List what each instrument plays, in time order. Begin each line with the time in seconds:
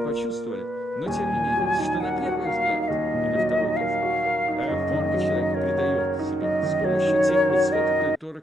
Already playing: grand piano A#2 A#3 F4 D5, flute A#4
0.50 flute B4
1.06 grand piano D#1 D#2, flute G#5
1.33 grand piano A#2
1.57 grand piano F#3
1.78 grand piano D#4
2.01 grand piano A#4, flute F#5
2.25 grand piano F#4
2.45 grand piano A#4, flute F5
2.69 grand piano D#4
2.82 flute F5
2.88 grand piano D#2, flute D#5
3.14 grand piano A#2
3.35 grand piano F#3
3.58 grand piano D#4
3.77 flute F5
3.81 grand piano A#4
4.02 grand piano F#4
4.26 grand piano A#4
4.48 grand piano D#4
4.68 grand piano F#1 F#2, flute D#5
4.92 grand piano D#3
5.14 grand piano F#3
5.35 grand piano D#4
5.54 grand piano A#4, flute C#5
5.78 grand piano F#4
5.98 grand piano A#4
6.19 grand piano D#4
6.41 grand piano F#2, flute D#5
6.63 grand piano D#3
6.84 grand piano F#3, flute C#5
7.07 grand piano D#4
7.28 grand piano A#4
7.50 grand piano F#4
7.72 grand piano A#4, flute D#5
7.99 grand piano D#4